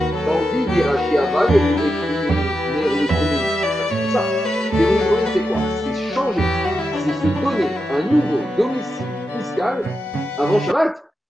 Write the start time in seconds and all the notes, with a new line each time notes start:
Already playing: D#2 D#3 F#4 B4
0.13 F#3 A4
0.40 D#3 B4
0.67 D#2 F#3 G4 A4
0.95 D#3 F#4 B4
1.21 F#3 A4
1.48 E2 E3 D4 B4
1.75 G3 E4 G4
2.02 E3 B4
2.29 E2 G3 G4
2.55 E3 B4
2.82 G3 G4 B4
3.07 E2 E3 B4 E5
3.36 G3 G4
3.63 E3 B4 D5
3.91 A2 A3 C#5
4.17 G3 E5
4.45 A3 B4 C#5
4.72 D2 A3 A4 D5
5.00 F#3 F#5
5.26 A3 B4 D5
5.54 D2 F#3 A4 F#5
5.82 A3 D5
6.10 F#3 F#5
6.37 E2 E3 G4 C#5
6.65 G3 F#4 E5
6.79 E4
6.93 E3 D4 C#5
7.08 E4
7.20 F#2 E3 C#4 C#5
7.35 D4
7.49 F#3 E4
7.53 A#4
7.63 F#4
7.77 E4
7.81 E3 C#5
8.06 B3
8.11 B2 D3 D5
8.41 F#3 B4
8.70 D3 D5
8.98 B2 F#3 B4
9.28 D3 D5
9.57 F#3 B4
9.84 B2 B4 F#5
10.14 C#3
10.42 D3
10.69 D4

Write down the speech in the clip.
Tandis, dit Rachiava, les Rouvé Troumine, mais c'est pas du tout ça. Et Troumine, c'est quoi? C'est changer. C'est se donner un nouveau domicile fiscal avant Shabbat.